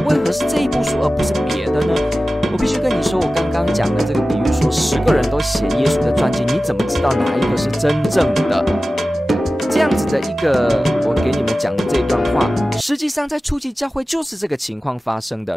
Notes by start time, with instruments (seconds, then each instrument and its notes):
Already playing: upright bass G1, grand piano D5
0.09 grand piano A3 C4 E4 A4, low conga, maracas
0.15 low bongo
0.26 vibraphone D5, high bongo, high conga, maracas
0.40 grand piano A3 B3 D4 F#4, vibraphone E5, high bongo, high conga, high timbale, maracas
0.56 vibraphone F#5, high bongo, high conga, low timbale, maracas
0.64 grand piano A3 B3 D4 F#4
0.71 upright bass D2, vibraphone E5, high bongo, high conga, high timbale, maracas
0.87 grand piano A3 B3 D4 F#4, high bongo, high conga, high timbale, maracas
1.01 vibraphone D5, high bongo, high conga, maracas
1.18 upright bass D2, high bongo, low bongo, high conga, high timbale, low timbale, maracas
1.32 grand piano A3 B3 D4 F#4, vibraphone C5, high conga, high timbale, maracas
1.50 high bongo, high conga, high timbale, maracas
1.64 grand piano A3 C4 D#4 F#4, vibraphone A4, high bongo, high conga, maracas
1.80 high bongo, high conga, high timbale, low timbale, maracas
1.89 grand piano A3 C4 D#4 F#4
1.94 upright bass A1, vibraphone D5, high bongo, high timbale, maracas
2.12 grand piano A3 C4 D#4 F#4, high bongo, high conga, maracas
2.28 high bongo, high conga, high timbale, maracas
2.43 upright bass G1, high bongo, low bongo, high conga, high timbale, low timbale, maracas
2.59 grand piano A3 C4 D#4 A4, high conga, maracas
2.74 vibraphone D5, high bongo, high conga, maracas
2.89 grand piano A3 B3 D4 F#4, vibraphone E5, high bongo, high conga, high timbale, maracas
3.06 vibraphone F#5, high bongo, high conga, low timbale, maracas
3.13 grand piano A3 B3 D4 F#4
3.21 upright bass D2, vibraphone E5, high bongo, high conga, high timbale, maracas
3.36 grand piano A3 B3 D4 E4, high bongo, high conga, high timbale, maracas
3.53 vibraphone D5, high bongo, high conga, maracas
3.68 upright bass A1, high bongo, low bongo, high conga, high timbale, low timbale, maracas
3.83 grand piano A3 B3 D4 F#4, vibraphone C5, high conga, high timbale, maracas
3.99 high bongo, high conga, high timbale, maracas
4.15 grand piano B3 C4 E4 G4, vibraphone E5, high bongo, high conga, high timbale, maracas
4.30 high bongo, high conga, high timbale, maracas
4.39 grand piano B3 C4 E4 G4
4.45 upright bass D2, vibraphone F#5, high bongo, high timbale, maracas
4.61 grand piano A3 C4 E4 F#4, high bongo, low conga, maracas
4.77 high bongo, low conga, low timbale, maracas
4.92 upright bass G1, grand piano F#5, high bongo, low timbale, maracas
5.08 grand piano A3 C4 E4 F#4 D5, low bongo, low conga, low timbale, maracas
5.23 vibraphone E5, high bongo, high conga, maracas
5.39 high bongo, high conga, high timbale, maracas
5.55 high bongo, high conga, low timbale, maracas
5.62 grand piano A3 B3 D4 F#4
5.70 upright bass D2, vibraphone D5, high bongo, high conga, high timbale, maracas
5.85 grand piano A3 B3 D4 A4, high bongo, high conga, low conga, high timbale, maracas
5.94 grand piano A3 B3 D4 F#4
6.01 vibraphone D5, high bongo, high conga, low conga, maracas
6.09 grand piano A3 B3 D4 F#4
6.17 upright bass B1, vibraphone E5, high bongo, low bongo, high conga, high timbale, low timbale, maracas
6.33 vibraphone D5, high conga, high timbale, maracas
6.48 vibraphone D5, high bongo, high conga, high timbale, maracas
6.64 vibraphone B4, high bongo, high conga, maracas
6.79 vibraphone B4, high bongo, high conga, high timbale, low timbale, maracas
6.87 grand piano A3 C#4 D4 F4
6.95 upright bass E2, high bongo, high timbale, maracas
7.11 grand piano B3 C4 D4 G#4, high bongo, high conga, maracas
7.18 grand piano B3 C4 D4 G#4
7.26 high bongo, high conga, high timbale, maracas
7.34 grand piano B3 C4 D4 G#4
7.42 upright bass A1, grand piano B5, high bongo, low bongo, high conga, high timbale, low timbale, maracas
7.57 grand piano D5, high conga, maracas
7.73 vibraphone E5, high bongo, high conga, maracas
7.89 high bongo, high conga, high timbale, maracas
8.04 high bongo, high conga, low timbale, maracas
8.12 grand piano B3 C4 D4 G4
8.20 upright bass E2, vibraphone D5, high bongo, high conga, high timbale, maracas
8.36 grand piano B3 C4 D4 G4, high bongo, high conga, low conga, high timbale, maracas
8.43 grand piano B3 C4 D4 E4
8.52 vibraphone D5, high bongo, high conga, maracas
8.59 grand piano B3 C4 D4 G4
8.67 upright bass F2, vibraphone E5, high bongo, low bongo, high conga, high timbale, low timbale, maracas
8.83 vibraphone D5, high timbale, maracas
8.98 high bongo, high conga, high timbale, maracas
9.03 vibraphone D5
9.14 vibraphone C5, high bongo, high conga, maracas
9.29 vibraphone C5, high bongo, high conga, high timbale, maracas
9.37 grand piano A3 C4 D#4 G4
9.45 upright bass F2, high bongo, maracas
9.60 grand piano A3 C4 D#4 A4, high bongo, high conga, maracas
9.68 grand piano A3 C4 D#4 A4
9.76 high bongo, high conga, low timbale, maracas
9.85 grand piano A3 C4 D#4 G4
9.91 upright bass E2, high bongo, low bongo, high conga, low timbale, maracas
10.07 high conga, low timbale, maracas
10.23 vibraphone E5, high bongo, high conga, maracas
10.38 high bongo, high conga, high timbale, maracas
10.54 high bongo, high conga, low timbale, maracas
10.62 grand piano G3 B3 D4 F#4
10.70 upright bass B1, vibraphone D5, high bongo, high conga, high timbale, maracas
10.85 grand piano G3 B3 D4 F#4, high bongo, high conga, low conga, high timbale, maracas
10.94 grand piano G3 B3 D4 E4
11.01 vibraphone D5, high bongo, high conga, maracas
11.10 grand piano G3 B3 D4 A4
11.16 upright bass E2, vibraphone E5, high bongo, low bongo, high conga, high timbale, low timbale, maracas
11.32 vibraphone D5, high conga, high timbale, maracas
11.48 vibraphone D5, high bongo, high conga, high timbale, maracas
11.63 vibraphone B4, high bongo, high conga, maracas
11.78 vibraphone B4, high bongo, high conga, high timbale, low timbale, maracas
11.86 grand piano G#3 B3 D4 F4
11.94 upright bass B1, high bongo, high timbale, maracas
12.09 grand piano G#3 B3 D4 F4, high bongo, high conga, maracas
12.17 grand piano G#3 B3 D4 F4
12.25 upright bass B1, grand piano D5, high bongo, high conga, high timbale, maracas
12.33 grand piano G#3 B3 D4 F4 E5
12.40 upright bass A1, grand piano E5, high bongo, low bongo, high conga, high timbale, low timbale, maracas
12.56 grand piano G#5, high conga, maracas
12.72 vibraphone E5, high bongo, high conga, maracas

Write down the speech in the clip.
为何是这一部书，而不是别的呢？我必须跟你说，我刚刚讲的这个比喻，说十个人都写耶稣的传记，你怎么知道哪一个是真正的？那这样子的一个，我给你们讲的这一段话，实际上在初期教会就是这个情况发生的。